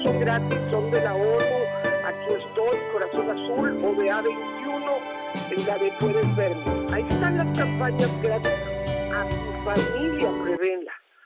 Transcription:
0.04 1.33 G2 medium
0.04 1.33 D3 medium
0.04 3.54 G3 medium
0.04 1.72 D4 medium
0.04 1.72 F#4 medium
0.04 1.72 G4 medium
0.04 0.50 B4 medium
0.04 7.07 D5 medium
0.04 1.73 D5 medium
0.04 1.79 F#5 medium
0.04 3.54 B5 medium
0.51 0.91 C5 medium
0.95 1.35 D5 loud
1.40 1.79 D5 loud
1.81 2.28 D5 loud
1.81 3.56 E5 medium
2.29 2.41 B4 medium
2.72 3.12 A4 medium
3.13 3.55 D4 medium
3.13 3.55 G4 medium
3.13 4.87 G4 medium
3.13 3.56 B4 medium
3.13 3.55 F#5 medium
3.57 4.86 A2 medium
3.57 5.25 D4 medium
3.57 5.25 G4 medium
3.57 5.25 A4 medium
3.57 7.07 A4 medium
3.57 5.25 C5 medium
3.57 7.07 G5 medium
3.57 5.32 C6 medium
5.35 7.09 D6 medium
5.35 snare medium
5.57 snare soft
6.00 high tom medium
6.22 mid tom medium
6.66 7.08 D4 medium
6.66 7.08 G4 medium
6.66 7.08 A4 medium
6.66 7.09 C5 medium
6.66 floor tom medium
6.89 floor tom medium
7.10 8.39 G1 loud
7.10 8.39 G2 medium
7.10 8.39 D3 medium
7.10 10.57 G3 medium
7.10 8.78 D4 medium
7.10 8.78 F#4 medium
7.10 8.78 G4 medium
7.10 8.78 B4 medium
7.10 10.57 D5 medium
7.10 10.57 F#5 medium
7.10 10.57 B5 medium
7.10 kick loud
7.10 closed hi-hat medium
7.54 8.85 D4 medium
7.54 8.44 E5 medium
7.54 closed hi-hat medium
7.99 9.29 F#4 medium
7.99 snare loud
7.99 closed hi-hat medium
8.43 9.27 B1 medium
8.43 9.75 B4 medium
8.43 9.72 D5 loud
8.43 closed hi-hat medium
8.86 10.57 D4 medium
8.86 kick medium
8.86 closed hi-hat medium
9.30 10.15 B1 medium
9.30 10.18 F#4 medium
9.30 kick medium
9.30 closed hi-hat medium
9.75 10.57 B4 medium
9.75 snare medium
9.75 closed hi-hat medium
10.19 10.57 D1 medium
10.19 10.57 D4 medium
10.19 10.57 F#4 medium
10.19 10.57 G4 medium
10.19 10.57 A4 medium
10.19 closed hi-hat medium

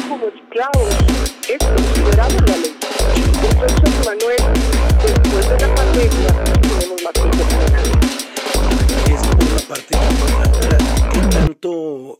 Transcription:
0.74 1.24 A1 medium
0.74 kick loud
0.74 closed hi-hat loud
0.74 closed hi-hat medium
0.74 crash loud
0.91 snare soft
0.91 closed hi-hat medium
0.91 tambourine medium
1.00 kick loud
1.08 snare loud
1.08 closed hi-hat loud
1.08 closed hi-hat medium
1.17 tambourine soft
1.26 closed hi-hat medium
1.26 tambourine medium
1.43 closed hi-hat loud
1.60 1.94 A1 loud
1.60 closed hi-hat medium
1.60 tambourine medium
1.78 snare loud
1.78 closed hi-hat loud
1.78 open hi-hat medium
1.86 tambourine soft
1.95 2.46 A#1 loud
1.95 snare medium
1.95 closed hi-hat medium
1.95 tambourine medium
2.04 snare soft
2.12 kick loud
2.12 closed hi-hat medium
2.12 closed hi-hat loud
2.21 snare soft
2.29 snare soft
2.29 closed hi-hat medium
2.29 tambourine medium
2.38 kick loud
2.47 snare loud
2.47 closed hi-hat medium
2.56 snare medium
2.56 tambourine soft
2.64 closed hi-hat medium
2.64 tambourine medium
2.81 snare loud
2.81 closed hi-hat medium
2.90 snare medium
2.90 closed hi-hat medium
2.95 snare loud
2.95 closed hi-hat medium
2.99 3.32 G1 loud
2.99 snare soft
2.99 closed hi-hat medium
2.99 tambourine medium
3.08 snare soft
3.16 snare loud
3.16 closed hi-hat medium
3.25 kick loud
3.25 tambourine soft
3.34 3.50 G1 loud
3.34 snare soft
3.34 closed hi-hat medium
3.34 tambourine medium
3.42 snare loud
3.42 closed hi-hat medium
3.50 4.02 A1 loud
3.50 kick loud
3.50 closed hi-hat medium
3.69 snare soft
3.69 closed hi-hat medium
3.69 tambourine medium
3.77 kick loud
3.86 snare loud
3.86 closed hi-hat medium
3.95 tambourine soft
4.02 closed hi-hat medium
4.02 tambourine medium
4.20 closed hi-hat loud
4.20 closed hi-hat medium
4.38 4.71 A1 loud
4.38 closed hi-hat medium
4.38 tambourine medium
4.55 snare loud
4.55 closed hi-hat medium
4.64 tambourine soft
4.72 5.23 A#1 loud
4.72 snare loud
4.72 snare medium
4.72 closed hi-hat medium
4.72 open hi-hat medium
4.72 tambourine medium
4.89 kick loud
4.89 closed hi-hat loud
4.89 closed hi-hat medium
4.99 snare soft
5.07 snare soft
5.07 closed hi-hat medium
5.07 tambourine medium
5.16 kick loud
5.24 5.58 A1 loud
5.24 snare loud
5.24 closed hi-hat medium
5.33 snare medium
5.33 tambourine soft
5.42 closed hi-hat medium
5.42 tambourine medium
5.59 6.27 A1 loud
5.59 closed hi-hat medium
5.76 snare loud
5.76 closed hi-hat medium
5.76 tambourine medium
5.85 snare medium
5.94 snare loud
5.94 closed hi-hat medium
6.03 kick loud
6.03 tambourine soft
6.11 snare soft
6.11 closed hi-hat medium
6.11 tambourine medium
6.20 snare soft
6.29 6.79 A1 medium
6.29 kick loud
6.29 closed hi-hat medium
6.46 snare soft
6.46 closed hi-hat medium
6.46 tambourine medium
6.55 kick loud
6.63 snare loud
6.63 closed hi-hat medium
6.72 tambourine soft
6.81 closed hi-hat medium
6.81 tambourine medium
6.98 closed hi-hat medium
7.15 7.49 A1 loud
7.15 closed hi-hat medium
7.15 tambourine medium
7.33 snare loud
7.33 closed hi-hat medium
7.33 open hi-hat medium
7.41 tambourine soft
7.49 8.01 A#1 loud
7.49 snare soft
7.49 closed hi-hat medium
7.49 tambourine medium
7.59 snare soft
7.67 kick loud
7.67 closed hi-hat medium
7.76 snare soft
7.85 snare soft
7.85 closed hi-hat medium
7.85 tambourine medium
7.93 kick loud
8.02 snare loud
8.02 closed hi-hat medium
8.10 snare medium
8.10 tambourine soft
8.19 closed hi-hat medium
8.19 tambourine medium
8.36 snare loud
8.36 closed hi-hat medium
8.46 snare loud
8.46 closed hi-hat medium
8.49 snare medium
8.49 closed hi-hat medium
8.53 8.87 G1 loud
8.53 snare soft
8.53 closed hi-hat medium
8.53 tambourine medium
8.62 snare medium
8.71 snare loud
8.71 closed hi-hat loud
8.71 closed hi-hat medium
8.80 kick loud
8.80 tambourine soft
8.88 9.05 G1 loud
8.88 snare soft
8.88 closed hi-hat medium
8.88 tambourine medium
8.97 snare loud
8.97 closed hi-hat medium
9.06 9.57 A1 loud
9.06 kick loud
9.06 closed hi-hat medium
9.06 closed hi-hat loud
9.23 snare soft
9.23 closed hi-hat medium
9.23 tambourine medium
9.32 kick loud
9.40 snare loud
9.40 closed hi-hat medium
9.49 tambourine soft
9.58 closed hi-hat medium
9.58 tambourine medium
9.75 closed hi-hat medium
9.93 10.26 A1 loud
9.93 snare loud
9.93 closed hi-hat medium
9.93 tambourine medium
10.01 snare loud
10.01 closed hi-hat medium
10.10 snare loud
10.10 closed hi-hat medium
10.19 snare loud
10.19 closed hi-hat medium
10.19 tambourine soft
10.27 10.78 A#1 loud
10.27 snare soft
10.27 closed hi-hat medium
10.27 tambourine medium
10.45 kick loud
10.45 closed hi-hat loud
10.45 closed hi-hat medium
10.53 tambourine soft
10.62 snare soft
10.62 closed hi-hat medium
10.62 tambourine medium
10.70 kick loud
10.70 closed hi-hat medium
10.79 11.47 A1 loud
10.79 snare loud
10.79 closed hi-hat loud
10.79 closed hi-hat medium
10.88 snare medium
10.88 tambourine soft
10.97 kick medium
10.97 closed hi-hat medium
10.97 tambourine medium
11.14 snare medium
11.14 closed hi-hat loud
11.14 closed hi-hat medium
11.14 high tom medium
11.23 high tom medium
11.23 tambourine soft
11.31 snare soft
11.31 closed hi-hat medium
11.31 tambourine medium
11.40 snare medium
11.40 mid tom medium

